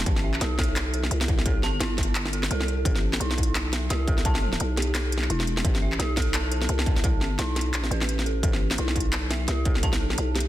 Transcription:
Already playing: synth bell E4 G4 A4 E5 A5
0.06 808-style bass A1, kick, closed hi-hat
0.16 snare
0.24 synth bell E5
0.34 clap
0.41 808-style bass B1, synth bell G4, snare, closed hi-hat
0.59 synth bell A4, kick, snare, closed hi-hat
0.63 closed hi-hat
0.76 clap, snare, closed hi-hat
0.94 synth bell A4, closed hi-hat
1.03 snare
1.11 808-style bass C2, closed hi-hat
1.21 snare
1.28 kick, closed hi-hat
1.39 snare
1.46 synth bell A4, kick, closed hi-hat
1.63 synth bell A5, snare
1.80 808-style bass G1, synth bell E4, snare, closed hi-hat
1.98 kick, snare, closed hi-hat
2.03 closed hi-hat
2.15 clap, closed hi-hat
2.25 snare
2.33 synth bell A4, closed hi-hat
2.43 clap, snare
2.51 808-style bass C2, synth bell A4, closed hi-hat
2.60 snare
2.68 synth bell A4, closed hi-hat
2.85 808-style bass A1, synth bell A4, kick, closed hi-hat
2.96 snare
3.13 clap, snare
3.20 808-style bass B1, synth bell E4, closed hi-hat
3.31 snare
3.38 kick, closed hi-hat
3.43 closed hi-hat
3.55 clap, snare, closed hi-hat
3.73 synth bell E5, snare, closed hi-hat
3.90 808-style bass C2, synth bell G4, snare, closed hi-hat
4.08 synth bell A4, kick, closed hi-hat
4.18 snare
4.25 synth bell A5, kick, closed hi-hat
4.35 snare
4.43 synth bell A4
4.53 snare
4.60 808-style bass B1, closed hi-hat
4.77 kalimba G4, snare, closed hi-hat
4.82 closed hi-hat
4.88 kalimba G4
4.95 synth bell A4, clap, snare, closed hi-hat
5.12 closed hi-hat
5.18 snare
5.22 clap
5.30 808-style bass E1, synth bell E4, closed hi-hat
5.40 snare
5.47 closed hi-hat
5.57 snare
5.65 808-style bass A1, kick, closed hi-hat
5.75 snare
5.82 synth bell E5
5.92 clap
5.99 808-style bass B1, synth bell G4, snare, closed hi-hat
6.17 synth bell A4, kick, snare, closed hi-hat
6.22 closed hi-hat
6.34 synth bell A5, clap, snare, closed hi-hat
6.52 synth bell A4, closed hi-hat
6.62 snare
6.69 808-style bass C2, closed hi-hat
6.79 snare
6.86 kick, closed hi-hat
6.96 snare
7.04 synth bell A4, kick, closed hi-hat
7.21 snare
7.39 808-style bass B1, synth bell E4, snare, closed hi-hat
7.56 snare, closed hi-hat
7.61 closed hi-hat
7.74 808-style bass A#1, clap, closed hi-hat
7.84 snare
7.91 808-style bass A1, synth bell B4, closed hi-hat
8.01 clap, snare
8.09 closed hi-hat
8.19 snare
8.26 synth bell A4, closed hi-hat
8.43 808-style bass A1, synth bell A4, kick, closed hi-hat
8.53 snare
8.71 clap, snare
8.78 808-style bass B1, synth bell E4, closed hi-hat
8.88 snare
8.96 kick, closed hi-hat
9.00 closed hi-hat
9.13 clap, snare, closed hi-hat
9.31 synth bell E5, snare, closed hi-hat
9.48 808-style bass C2, synth bell G4, snare, closed hi-hat
9.65 synth bell A4, kick, closed hi-hat
9.75 snare
9.83 synth bell A5, kick, closed hi-hat
9.93 snare
9.97 808-style bass B1, synth bell A4
10.10 snare
10.18 808-style bass B1, closed hi-hat
10.36 kalimba G4, snare, closed hi-hat
10.40 closed hi-hat
10.45 kalimba G4

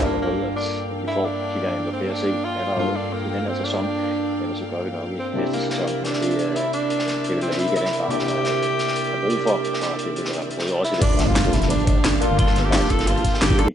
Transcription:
0.02 tine electric piano G2 A#3 D4 F4, tenor saxophone A#3, string section A#3 A4 F5 G5
0.07 tine electric piano A4
0.22 tenor saxophone A#3
0.56 tenor saxophone D4
1.07 tenor saxophone E4
1.25 tenor saxophone D4
1.93 tenor saxophone C4
2.10 tenor saxophone D4
2.45 tenor saxophone F4
2.76 tine electric piano G2 A#3 D4 F4, tenor saxophone F4
2.81 tine electric piano A4
2.96 tenor saxophone D4
3.13 tenor saxophone A#3
3.47 tenor saxophone C4
3.65 tenor saxophone D4
5.19 tenor saxophone C4
5.34 tine electric piano C3 A#3 D4 E4, string section C4 A#4 D5 E5
5.38 tine electric piano G4
5.53 tenor saxophone A#3, closed hi-hat
5.70 tenor saxophone A#3, snare, closed hi-hat
5.87 closed hi-hat
6.05 tenor saxophone D4, snare, closed hi-hat
6.13 snare
6.22 closed hi-hat
6.31 closed hi-hat
6.39 closed hi-hat
6.56 tenor saxophone E4, closed hi-hat
6.73 tenor saxophone D4, closed hi-hat
6.90 closed hi-hat
6.99 snare
7.08 snare, closed hi-hat
7.24 closed hi-hat
7.41 tenor saxophone C4, closed hi-hat
7.51 snare
7.59 tenor saxophone E4, closed hi-hat
7.67 closed hi-hat
7.76 tenor saxophone E4, closed hi-hat
7.85 snare
7.93 closed hi-hat
8.08 tine electric piano C3 A#3 D4 E4, tenor saxophone G4, closed hi-hat
8.13 tine electric piano G4
8.19 snare
8.28 closed hi-hat
8.45 snare, closed hi-hat
8.62 closed hi-hat
8.79 snare, closed hi-hat
8.88 snare
8.96 closed hi-hat
9.04 closed hi-hat
9.30 closed hi-hat
9.47 closed hi-hat
9.64 closed hi-hat
9.73 snare
9.81 snare, closed hi-hat
9.99 closed hi-hat
10.16 closed hi-hat
10.25 snare
10.33 closed hi-hat
10.42 closed hi-hat
10.50 closed hi-hat
10.59 snare
10.67 closed hi-hat
10.84 tenor saxophone E4, closed hi-hat
10.93 snare
10.99 tine electric piano A#3 D4 F4, string section A#3 G4 F5 A5, tenor saxophone D4, kick, closed hi-hat, crash, impact
11.04 tine electric piano A4
11.19 detuned saw bass G1, snare, closed hi-hat
11.27 tenor saxophone F4
11.35 snare, closed hi-hat
11.45 detuned saw bass F1, closed hi-hat
11.53 tenor saxophone E4, snare, closed hi-hat
11.62 snare, closed hi-hat
11.70 detuned saw bass G1, tenor saxophone D4, closed hi-hat
11.79 closed hi-hat
11.87 kick, closed hi-hat
12.04 detuned saw bass G1, snare, closed hi-hat
12.13 cross-stick
12.21 tine electric piano A#3 D4 F4 A4, tenor saxophone F4, closed hi-hat
12.30 detuned saw bass G1
12.36 tine electric piano A#3 D4 F4, tenor saxophone F4, kick, closed hi-hat
12.41 tine electric piano A4
12.47 cross-stick, snare
12.56 detuned saw bass G1, snare, closed hi-hat
12.65 tenor saxophone G4
12.73 snare, closed hi-hat
12.82 detuned saw bass F1, closed hi-hat
12.90 tenor saxophone A4, kick, closed hi-hat
12.99 snare, closed hi-hat
13.07 detuned saw bass G1, tenor saxophone F4, closed hi-hat
13.16 cross-stick, closed hi-hat
13.24 kick, closed hi-hat
13.34 snare
13.41 detuned saw bass G1, tenor saxophone G4, snare, closed hi-hat
13.50 kick
13.58 tine electric piano A#3 D4 F4 A4, tenor saxophone A4, cross-stick, closed hi-hat

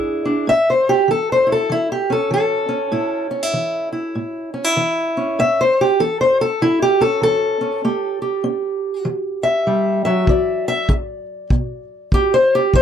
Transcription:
Already playing: steel-string acoustic guitar G#3 D4 E4 G#4
0.25 steel-string acoustic guitar D4
0.47 steel-string acoustic guitar A2 E5
0.70 steel-string acoustic guitar C5
0.89 steel-string acoustic guitar G4
1.08 steel-string acoustic guitar E3 A4
1.32 steel-string acoustic guitar C5
1.47 steel-string acoustic guitar E4
1.52 steel-string acoustic guitar A4
1.70 steel-string acoustic guitar E3 E4
1.92 steel-string acoustic guitar G4
2.10 steel-string acoustic guitar C#4 A4
2.31 steel-string acoustic guitar E3 A4
2.69 steel-string acoustic guitar C#4
2.92 steel-string acoustic guitar A2 E4
3.31 steel-string acoustic guitar C#4
3.43 steel-string acoustic guitar E4
3.53 steel-string acoustic guitar E3
3.92 steel-string acoustic guitar E4
4.15 steel-string acoustic guitar A2
4.54 steel-string acoustic guitar C#4
4.64 steel-string acoustic guitar E4
4.77 steel-string acoustic guitar E3
5.17 steel-string acoustic guitar C#4
5.39 steel-string acoustic guitar A2 E5
5.61 steel-string acoustic guitar C5
5.81 steel-string acoustic guitar G4
6.00 steel-string acoustic guitar E3 A4
6.21 steel-string acoustic guitar C5
6.41 steel-string acoustic guitar A4
6.62 steel-string acoustic guitar E3 E4
6.82 steel-string acoustic guitar G4
7.01 steel-string acoustic guitar C#4 A4
7.22 steel-string acoustic guitar E3 A4
7.61 steel-string acoustic guitar C#4
7.85 steel-string acoustic guitar A3 G4
8.22 steel-string acoustic guitar G4
8.44 steel-string acoustic guitar C#4
9.05 steel-string acoustic guitar E3
9.43 steel-string acoustic guitar E5
9.67 steel-string acoustic guitar G3
10.05 steel-string acoustic guitar F#3 E5
10.27 steel-string acoustic guitar E3 D5, kick
10.68 steel-string acoustic guitar E5
10.89 steel-string acoustic guitar G#4, kick
11.50 steel-string acoustic guitar B2, kick
12.12 steel-string acoustic guitar G4, kick
12.34 steel-string acoustic guitar C5
12.55 steel-string acoustic guitar G4
12.74 steel-string acoustic guitar E3 C5, kick

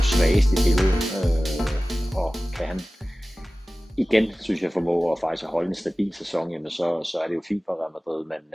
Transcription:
Already playing: analog synth pad A#3 D4 F4 A4
0.04 tambourine
0.12 fm bass G1, tine electric piano A#3 F4 A4, open hi-hat, tambourine
0.26 tambourine
0.34 fm bass G1, kick, tambourine
0.56 fm bass G1, tine electric piano A#3 F4 A4, open hi-hat, tambourine
0.71 tambourine
0.79 kick, clap
0.92 fm bass D2, tine electric piano A#3 F4 A4, tambourine
1.01 open hi-hat, tambourine
1.15 tambourine
1.23 fm bass G1, kick, tambourine
1.45 open hi-hat, tambourine
1.59 fm bass G1, tine electric piano A#3 F4 A4, tambourine
1.68 kick, clap
1.81 tambourine
1.90 fm bass G1, tine electric piano A#3 F4 A4, open hi-hat, tambourine
2.04 tambourine
2.12 fm bass G1, kick, tambourine
2.34 fm bass G1, tine electric piano A#3 F4 A4, open hi-hat, tambourine
2.48 tambourine
2.56 kick, clap
2.70 fm bass D2, tambourine
2.79 analog synth pad G#3 C4 D#4 G4, open hi-hat, tambourine
2.92 tambourine
3.01 fm bass F1, kick, tambourine
3.22 open hi-hat, tambourine
3.37 fm bass F1, tine electric piano G#3 D#4 G4, tambourine
3.45 kick, clap, tambourine
3.60 tambourine
3.68 fm bass F1, tine electric piano G#3 D#4 G4, open hi-hat, tambourine
3.82 tambourine
3.90 fm bass F1, kick, tambourine
4.12 fm bass F1, tine electric piano G#3 D#4 G4, open hi-hat, tambourine
4.26 tambourine
4.34 kick, clap
4.48 fm bass C2, tine electric piano G#3 D#4 G4, tambourine
4.55 analog synth pad F4, open hi-hat, tambourine
4.70 tambourine
4.79 fm bass F1, kick, tambourine
4.92 tambourine
5.01 open hi-hat, tambourine
5.15 fm bass F1, tine electric piano G#3 D#4 G4, tambourine
5.23 kick, clap
5.37 tambourine
5.45 fm bass F1, tine electric piano G#3 D#4 G4, open hi-hat, tambourine
5.59 open hi-hat, tambourine
5.68 fm bass F1, kick, tambourine
5.81 tambourine
5.89 fm bass F1, open hi-hat, tambourine
6.04 tambourine
6.12 kick, clap
6.26 fm bass C2, tambourine
6.34 tine electric piano G#3 D#4 G4, open hi-hat, tambourine
6.48 tambourine

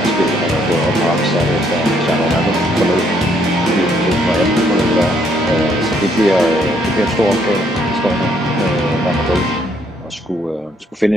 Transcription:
0.04 picked electric bass C2, overdriven electric guitar C3 G3 C4 D#4, lead electric guitar D#4 D#5, snare, ride
0.27 picked electric bass G#1, overdriven electric guitar C3 G3 C4 D#4, lead electric guitar G3 G4, ride
0.49 picked electric bass G1, overdriven electric guitar G2 D3 G3 A#3 D4, lead electric guitar F3 F4, kick, ride
0.62 snare
0.72 picked electric bass G1, overdriven electric guitar G2 D3 G3 A#3 D4, ride
0.84 kick
0.93 picked electric bass G1, overdriven electric guitar G2 D3 G3 A#3, snare, ride
0.98 overdriven electric guitar D4
1.17 picked electric bass G1, overdriven electric guitar G2 D3 G3 A#3 D4, ride
1.39 picked electric bass G1, overdriven electric guitar G2 D3 G3 A#3 D4, kick, ride
1.61 picked electric bass G1, overdriven electric guitar G2 D3 G3 A#3 D4, ride
1.83 picked electric bass G1, overdriven electric guitar G2 D3 G3 A#3 D4, lead electric guitar A#3 A#4, snare, ride
2.06 picked electric bass F1, overdriven electric guitar G2 D3, lead electric guitar A#3 A#4, ride
2.10 overdriven electric guitar G3 A#3 D4
2.20 snare
2.29 picked electric bass F1, overdriven electric guitar F2 C3 F3 G#3, lead electric guitar D4 D5, kick, ride
2.33 overdriven electric guitar C4
2.52 picked electric bass F1, overdriven electric guitar F2 C3 F3 G#3 C4, lead electric guitar D#4 D#5, ride
2.65 kick
2.74 picked electric bass F1, overdriven electric guitar F2 C3 F3, snare, ride
2.78 overdriven electric guitar G#3 C4
2.97 picked electric bass F1, overdriven electric guitar F2 C3 F3, lead electric guitar F3 F4, ride
3.01 overdriven electric guitar G#3 C4
3.09 lead electric guitar D4 D5
3.21 picked electric bass F1, overdriven electric guitar F2 C3 F3 G#3 C4, kick, ride
3.42 picked electric bass F1, overdriven electric guitar F2 C3 F3 G#3, ride
3.47 overdriven electric guitar C4
3.54 lead electric guitar D#4 D#5
3.64 picked electric bass F1, overdriven electric guitar F2 C3 F3, lead electric guitar F3 F4, snare, ride
3.69 overdriven electric guitar G#3 C4
3.78 lead electric guitar F3 F4
3.88 picked electric bass D#2, overdriven electric guitar F2 C3 F3 G#3 C4, ride
4.10 picked electric bass D#2, overdriven electric guitar D#3 G3 A#3 D#4, lead electric guitar G3 G4, kick, ride
4.33 picked electric bass D#2, overdriven electric guitar D#3 G3 A#3 D#4, kick, ride
4.46 kick
4.56 picked electric bass D#2, overdriven electric guitar D#3 G3 A#3 D#4, snare, ride
4.78 picked electric bass D#2, overdriven electric guitar D#3 G3 A#3 D#4, kick, ride
5.01 picked electric bass D#2, overdriven electric guitar D#3 G3 A#3 D#4, kick, ride
5.23 picked electric bass D#2, overdriven electric guitar D#3 G3 A#3 D#4, ride
5.46 picked electric bass D#2, overdriven electric guitar D#3 G3 A#3 D#4, kick
5.59 kick
5.70 picked electric bass C2, overdriven electric guitar D#3 G3 A#3 D#4, kick
5.82 snare
5.91 picked electric bass C2, clean electric guitar C3 D#3 A#3 C4 G4, distorted electric guitar C3 G3 C4, lead electric guitar C4 C5, kick, crash
6.15 picked electric bass C2, lead electric guitar A#3 A#4, clean electric guitar A#3 C4 G4, ride
6.37 picked electric bass C2, distorted electric guitar C3 G3 C4, clean electric guitar D#3 A#3 C4 G4, snare, ride
6.60 picked electric bass C2, distorted electric guitar C3 G3 C4, lead electric guitar A#3 A#4, kick, ride
6.83 picked electric bass C2, distorted electric guitar C3 G3 C4, clean electric guitar C3 D#3 A#3 C4 G4, kick, ride
7.05 picked electric bass C2, clean electric guitar A#3 C4 G4, lead electric guitar C4, kick, ride
7.11 lead electric guitar C5
7.29 picked electric bass C2, distorted electric guitar C3 G3 C4, clean electric guitar D#3 A#3 C4 G4, snare, ride
7.50 picked electric bass G1, distorted electric guitar C3 G3 C4, clean electric guitar G4
7.55 clean electric guitar A#3 C4, lead electric guitar C4 C5, ride
7.74 picked electric bass G1, distorted electric guitar G2 D3 G3, clean electric guitar G2 D3 F3 A#3 D4 G4, lead electric guitar A#3, kick, high tom
7.79 lead electric guitar A#4
7.88 kick
7.97 picked electric bass G1, clean electric guitar F3 A#3 D4 G4
8.10 kick
8.20 picked electric bass G1, distorted electric guitar G2 D3 G3, clean electric guitar F3 A#3 D4 G4, mid tom
8.43 picked electric bass G1, distorted electric guitar G2 D3 G3, mid tom
8.57 snare
8.65 picked electric bass G1, distorted electric guitar G2 D3 G3, clean electric guitar G2 D3 F3 A#3 D4, kick
8.69 clean electric guitar G4
8.79 kick
8.88 picked electric bass G1, clean electric guitar A#3 D4 G4
8.92 clean electric guitar F3, mid tom
9.09 picked electric bass G1, distorted electric guitar G2 D3 G3, clean electric guitar F3 A#3 D4
9.14 clean electric guitar G4, floor tom
9.26 floor tom
9.34 picked electric bass C2, distorted electric guitar C3 G3 C4, clean electric guitar C3 G3 A#3 D#4 G4, lead electric guitar C5, kick, crash

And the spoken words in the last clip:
af spillet har været bundet op på ham, særligt efter Cristiano Ronaldo forlod i 2018, må det være. Øh, så det bliver, øh, det bliver en stor opgave, de står med øh, Real Madrid, og skulle, øh, skulle finde